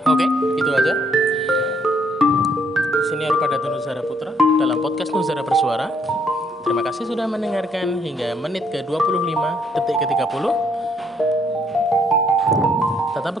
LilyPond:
\new Staff \with { instrumentName = "Celesta" } { \time 6/8 \key bes \major \tempo 4. = 55 << { ees'''8. f'''16 g'''8 a'''8 f'''8 ees'''8 | d'''8. g'''16 f'''8 d'''4. | c'''4 bes''8 g''8. bes''16 c'''8 | d'''2~ d'''8 r8 |
d'''8 bes''8 f''16 a''16 g''8 f''4 | ees''8. f''16 g''16 a''16 g''16 a''16 bes''16 c'''16 bes''8 | } \\ { c'8 a'8 g'8 a'8 c''8 a'8 | d'8 bes'8 a'8 bes'8 d''8 bes'8 | ees'8 bes'8 a'8 bes'8 ees''8 bes'8 | f'8 bes'8 <bes' f''>8 f'8 a'8 <a' f''>8 |
bes'8 f''8 bes'8 f''8 bes'8 f''8 | bes'8 g''8 bes'4 bes'8 g''8 | } >> }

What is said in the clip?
oke, itu aja. Di sini Arupa Datu Nuzara Putra dalam podcast Nuzara Bersuara. Terima kasih sudah mendengarkan hingga menit ke-25, detik ke-30. Tetap